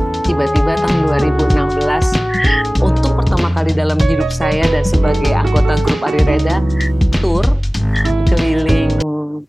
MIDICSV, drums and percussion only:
0, 0, Header, 1, 2, 480
1, 0, Start_track
1, 0, Key_signature, 4, "major"
1, 0, Tempo, 625000
1, 1154, Time_signature, 4, 2, 24, 8
1, 6930, End_track
2, 0, Start_track
2, 0, Title_t, "Drums"
2, 107, Note_on_c, 9, 42, 53
2, 110, Note_on_c, 9, 82, 45
2, 183, Note_off_c, 9, 42, 0
2, 187, Note_off_c, 9, 82, 0
2, 187, Note_on_c, 9, 42, 80
2, 196, Note_on_c, 9, 63, 40
2, 196, Note_on_c, 9, 82, 56
2, 264, Note_off_c, 9, 42, 0
2, 273, Note_off_c, 9, 63, 0
2, 273, Note_off_c, 9, 82, 0
2, 357, Note_on_c, 9, 42, 28
2, 358, Note_on_c, 9, 82, 38
2, 428, Note_off_c, 9, 42, 0
2, 428, Note_on_c, 9, 42, 62
2, 429, Note_on_c, 9, 36, 93
2, 435, Note_off_c, 9, 82, 0
2, 436, Note_on_c, 9, 82, 42
2, 505, Note_off_c, 9, 42, 0
2, 506, Note_off_c, 9, 36, 0
2, 512, Note_off_c, 9, 82, 0
2, 592, Note_on_c, 9, 42, 53
2, 593, Note_on_c, 9, 63, 56
2, 593, Note_on_c, 9, 82, 43
2, 669, Note_off_c, 9, 42, 0
2, 670, Note_off_c, 9, 63, 0
2, 670, Note_off_c, 9, 82, 0
2, 674, Note_on_c, 9, 42, 79
2, 679, Note_on_c, 9, 82, 53
2, 689, Note_on_c, 9, 38, 96
2, 750, Note_off_c, 9, 42, 0
2, 756, Note_off_c, 9, 82, 0
2, 765, Note_off_c, 9, 38, 0
2, 824, Note_on_c, 9, 82, 45
2, 901, Note_off_c, 9, 82, 0
2, 914, Note_on_c, 9, 42, 58
2, 916, Note_on_c, 9, 64, 62
2, 916, Note_on_c, 9, 82, 43
2, 991, Note_off_c, 9, 42, 0
2, 993, Note_off_c, 9, 64, 0
2, 993, Note_off_c, 9, 82, 0
2, 1069, Note_on_c, 9, 82, 40
2, 1070, Note_on_c, 9, 42, 52
2, 1146, Note_off_c, 9, 42, 0
2, 1146, Note_off_c, 9, 82, 0
2, 1150, Note_on_c, 9, 82, 56
2, 1154, Note_on_c, 9, 36, 96
2, 1154, Note_on_c, 9, 42, 82
2, 1227, Note_off_c, 9, 82, 0
2, 1231, Note_off_c, 9, 36, 0
2, 1231, Note_off_c, 9, 42, 0
2, 1304, Note_on_c, 9, 82, 43
2, 1318, Note_on_c, 9, 42, 32
2, 1381, Note_off_c, 9, 82, 0
2, 1390, Note_off_c, 9, 42, 0
2, 1390, Note_on_c, 9, 42, 57
2, 1396, Note_on_c, 9, 82, 42
2, 1467, Note_off_c, 9, 42, 0
2, 1473, Note_off_c, 9, 82, 0
2, 1548, Note_on_c, 9, 36, 71
2, 1549, Note_on_c, 9, 82, 35
2, 1550, Note_on_c, 9, 42, 42
2, 1625, Note_off_c, 9, 36, 0
2, 1626, Note_off_c, 9, 82, 0
2, 1627, Note_off_c, 9, 42, 0
2, 1637, Note_on_c, 9, 82, 61
2, 1640, Note_on_c, 9, 42, 78
2, 1652, Note_on_c, 9, 38, 98
2, 1714, Note_off_c, 9, 82, 0
2, 1717, Note_off_c, 9, 42, 0
2, 1729, Note_off_c, 9, 38, 0
2, 1795, Note_on_c, 9, 42, 31
2, 1800, Note_on_c, 9, 63, 64
2, 1800, Note_on_c, 9, 82, 46
2, 1869, Note_off_c, 9, 82, 0
2, 1869, Note_on_c, 9, 64, 58
2, 1869, Note_on_c, 9, 82, 42
2, 1872, Note_off_c, 9, 42, 0
2, 1875, Note_on_c, 9, 36, 78
2, 1877, Note_off_c, 9, 63, 0
2, 1878, Note_on_c, 9, 42, 65
2, 1946, Note_off_c, 9, 64, 0
2, 1946, Note_off_c, 9, 82, 0
2, 1952, Note_off_c, 9, 36, 0
2, 1955, Note_off_c, 9, 42, 0
2, 2033, Note_on_c, 9, 82, 44
2, 2035, Note_on_c, 9, 42, 51
2, 2110, Note_off_c, 9, 82, 0
2, 2111, Note_off_c, 9, 42, 0
2, 2114, Note_on_c, 9, 42, 84
2, 2121, Note_on_c, 9, 63, 44
2, 2121, Note_on_c, 9, 82, 59
2, 2191, Note_off_c, 9, 42, 0
2, 2198, Note_off_c, 9, 63, 0
2, 2198, Note_off_c, 9, 82, 0
2, 2275, Note_on_c, 9, 82, 37
2, 2277, Note_on_c, 9, 42, 29
2, 2347, Note_off_c, 9, 42, 0
2, 2347, Note_on_c, 9, 42, 63
2, 2352, Note_off_c, 9, 82, 0
2, 2358, Note_on_c, 9, 82, 44
2, 2424, Note_off_c, 9, 42, 0
2, 2435, Note_off_c, 9, 82, 0
2, 2508, Note_on_c, 9, 42, 58
2, 2511, Note_on_c, 9, 36, 77
2, 2511, Note_on_c, 9, 63, 54
2, 2511, Note_on_c, 9, 82, 40
2, 2585, Note_off_c, 9, 42, 0
2, 2588, Note_off_c, 9, 36, 0
2, 2588, Note_off_c, 9, 63, 0
2, 2588, Note_off_c, 9, 82, 0
2, 2590, Note_on_c, 9, 42, 85
2, 2596, Note_on_c, 9, 82, 55
2, 2604, Note_on_c, 9, 38, 111
2, 2666, Note_off_c, 9, 42, 0
2, 2673, Note_off_c, 9, 82, 0
2, 2681, Note_off_c, 9, 38, 0
2, 2742, Note_on_c, 9, 42, 31
2, 2745, Note_on_c, 9, 82, 41
2, 2819, Note_off_c, 9, 42, 0
2, 2821, Note_off_c, 9, 82, 0
2, 2833, Note_on_c, 9, 42, 58
2, 2837, Note_on_c, 9, 64, 56
2, 2837, Note_on_c, 9, 82, 43
2, 2910, Note_off_c, 9, 42, 0
2, 2914, Note_off_c, 9, 64, 0
2, 2914, Note_off_c, 9, 82, 0
2, 2991, Note_on_c, 9, 42, 55
2, 2996, Note_on_c, 9, 82, 43
2, 3068, Note_off_c, 9, 42, 0
2, 3068, Note_on_c, 9, 42, 81
2, 3073, Note_off_c, 9, 82, 0
2, 3073, Note_on_c, 9, 36, 112
2, 3081, Note_on_c, 9, 82, 55
2, 3145, Note_off_c, 9, 42, 0
2, 3149, Note_off_c, 9, 36, 0
2, 3158, Note_off_c, 9, 82, 0
2, 3230, Note_on_c, 9, 82, 41
2, 3307, Note_off_c, 9, 82, 0
2, 3309, Note_on_c, 9, 42, 65
2, 3325, Note_on_c, 9, 82, 44
2, 3385, Note_off_c, 9, 42, 0
2, 3402, Note_off_c, 9, 82, 0
2, 3468, Note_on_c, 9, 42, 47
2, 3470, Note_on_c, 9, 63, 55
2, 3470, Note_on_c, 9, 82, 38
2, 3545, Note_off_c, 9, 42, 0
2, 3547, Note_off_c, 9, 63, 0
2, 3547, Note_off_c, 9, 82, 0
2, 3558, Note_on_c, 9, 42, 92
2, 3561, Note_on_c, 9, 82, 61
2, 3569, Note_on_c, 9, 38, 117
2, 3635, Note_off_c, 9, 42, 0
2, 3638, Note_off_c, 9, 82, 0
2, 3646, Note_off_c, 9, 38, 0
2, 3728, Note_on_c, 9, 63, 66
2, 3728, Note_on_c, 9, 82, 46
2, 3789, Note_off_c, 9, 82, 0
2, 3789, Note_on_c, 9, 64, 69
2, 3789, Note_on_c, 9, 82, 49
2, 3792, Note_on_c, 9, 36, 84
2, 3793, Note_on_c, 9, 42, 67
2, 3805, Note_off_c, 9, 63, 0
2, 3866, Note_off_c, 9, 64, 0
2, 3866, Note_off_c, 9, 82, 0
2, 3869, Note_off_c, 9, 36, 0
2, 3870, Note_off_c, 9, 42, 0
2, 3950, Note_on_c, 9, 42, 51
2, 3951, Note_on_c, 9, 82, 44
2, 4027, Note_off_c, 9, 42, 0
2, 4028, Note_off_c, 9, 82, 0
2, 4030, Note_on_c, 9, 42, 96
2, 4040, Note_on_c, 9, 63, 41
2, 4040, Note_on_c, 9, 82, 57
2, 4107, Note_off_c, 9, 42, 0
2, 4117, Note_off_c, 9, 63, 0
2, 4117, Note_off_c, 9, 82, 0
2, 4199, Note_on_c, 9, 42, 34
2, 4201, Note_on_c, 9, 82, 40
2, 4270, Note_on_c, 9, 36, 87
2, 4271, Note_off_c, 9, 42, 0
2, 4271, Note_on_c, 9, 42, 72
2, 4278, Note_off_c, 9, 82, 0
2, 4280, Note_on_c, 9, 64, 63
2, 4280, Note_on_c, 9, 82, 46
2, 4346, Note_off_c, 9, 36, 0
2, 4348, Note_off_c, 9, 42, 0
2, 4357, Note_off_c, 9, 64, 0
2, 4357, Note_off_c, 9, 82, 0
2, 4431, Note_on_c, 9, 42, 60
2, 4433, Note_on_c, 9, 63, 64
2, 4433, Note_on_c, 9, 82, 50
2, 4508, Note_off_c, 9, 42, 0
2, 4510, Note_off_c, 9, 63, 0
2, 4510, Note_off_c, 9, 82, 0
2, 4512, Note_on_c, 9, 42, 93
2, 4518, Note_on_c, 9, 82, 60
2, 4527, Note_on_c, 9, 38, 113
2, 4589, Note_off_c, 9, 42, 0
2, 4595, Note_off_c, 9, 82, 0
2, 4603, Note_off_c, 9, 38, 0
2, 4668, Note_on_c, 9, 82, 48
2, 4745, Note_off_c, 9, 82, 0
2, 4752, Note_on_c, 9, 36, 101
2, 4752, Note_on_c, 9, 42, 64
2, 4758, Note_on_c, 9, 64, 67
2, 4758, Note_on_c, 9, 82, 46
2, 4829, Note_off_c, 9, 36, 0
2, 4829, Note_off_c, 9, 42, 0
2, 4835, Note_off_c, 9, 64, 0
2, 4835, Note_off_c, 9, 82, 0
2, 4909, Note_on_c, 9, 82, 44
2, 4910, Note_on_c, 9, 42, 61
2, 4985, Note_off_c, 9, 82, 0
2, 4987, Note_off_c, 9, 42, 0
2, 4991, Note_on_c, 9, 42, 86
2, 4991, Note_on_c, 9, 82, 55
2, 5068, Note_off_c, 9, 42, 0
2, 5068, Note_off_c, 9, 82, 0
2, 5145, Note_on_c, 9, 82, 46
2, 5222, Note_off_c, 9, 82, 0
2, 5227, Note_on_c, 9, 42, 70
2, 5245, Note_on_c, 9, 82, 43
2, 5304, Note_off_c, 9, 42, 0
2, 5322, Note_off_c, 9, 82, 0
2, 5384, Note_on_c, 9, 36, 81
2, 5385, Note_on_c, 9, 42, 46
2, 5389, Note_on_c, 9, 63, 56
2, 5389, Note_on_c, 9, 82, 36
2, 5461, Note_off_c, 9, 36, 0
2, 5462, Note_off_c, 9, 42, 0
2, 5466, Note_off_c, 9, 63, 0
2, 5466, Note_off_c, 9, 82, 0
2, 5474, Note_on_c, 9, 42, 91
2, 5478, Note_on_c, 9, 82, 64
2, 5485, Note_on_c, 9, 38, 100
2, 5551, Note_off_c, 9, 42, 0
2, 5555, Note_off_c, 9, 82, 0
2, 5562, Note_off_c, 9, 38, 0
2, 5645, Note_on_c, 9, 63, 66
2, 5645, Note_on_c, 9, 82, 47
2, 5709, Note_on_c, 9, 42, 67
2, 5710, Note_on_c, 9, 36, 87
2, 5712, Note_off_c, 9, 82, 0
2, 5712, Note_on_c, 9, 64, 67
2, 5712, Note_on_c, 9, 82, 49
2, 5722, Note_off_c, 9, 63, 0
2, 5785, Note_off_c, 9, 42, 0
2, 5787, Note_off_c, 9, 36, 0
2, 5788, Note_off_c, 9, 64, 0
2, 5788, Note_off_c, 9, 82, 0
2, 5863, Note_on_c, 9, 42, 60
2, 5874, Note_on_c, 9, 82, 47
2, 5939, Note_off_c, 9, 42, 0
2, 5947, Note_on_c, 9, 42, 94
2, 5950, Note_off_c, 9, 82, 0
2, 5966, Note_on_c, 9, 63, 46
2, 5966, Note_on_c, 9, 82, 59
2, 6024, Note_off_c, 9, 42, 0
2, 6043, Note_off_c, 9, 63, 0
2, 6043, Note_off_c, 9, 82, 0
2, 6111, Note_on_c, 9, 42, 33
2, 6124, Note_on_c, 9, 82, 42
2, 6186, Note_off_c, 9, 42, 0
2, 6186, Note_on_c, 9, 42, 67
2, 6200, Note_off_c, 9, 82, 0
2, 6207, Note_on_c, 9, 64, 62
2, 6207, Note_on_c, 9, 82, 47
2, 6262, Note_off_c, 9, 42, 0
2, 6284, Note_off_c, 9, 64, 0
2, 6284, Note_off_c, 9, 82, 0
2, 6349, Note_on_c, 9, 36, 81
2, 6349, Note_on_c, 9, 42, 62
2, 6354, Note_on_c, 9, 63, 59
2, 6354, Note_on_c, 9, 82, 46
2, 6425, Note_off_c, 9, 36, 0
2, 6426, Note_off_c, 9, 42, 0
2, 6430, Note_on_c, 9, 42, 78
2, 6431, Note_off_c, 9, 63, 0
2, 6431, Note_off_c, 9, 82, 0
2, 6439, Note_on_c, 9, 82, 65
2, 6444, Note_on_c, 9, 38, 112
2, 6506, Note_off_c, 9, 42, 0
2, 6516, Note_off_c, 9, 82, 0
2, 6521, Note_off_c, 9, 38, 0
2, 6593, Note_on_c, 9, 82, 48
2, 6669, Note_off_c, 9, 82, 0
2, 6673, Note_on_c, 9, 36, 90
2, 6675, Note_on_c, 9, 42, 69
2, 6681, Note_on_c, 9, 64, 59
2, 6681, Note_on_c, 9, 82, 47
2, 6749, Note_off_c, 9, 36, 0
2, 6752, Note_off_c, 9, 42, 0
2, 6757, Note_off_c, 9, 64, 0
2, 6757, Note_off_c, 9, 82, 0
2, 6834, Note_on_c, 9, 42, 54
2, 6835, Note_on_c, 9, 82, 45
2, 6910, Note_off_c, 9, 42, 0
2, 6912, Note_off_c, 9, 82, 0
2, 6930, End_track
0, 0, End_of_file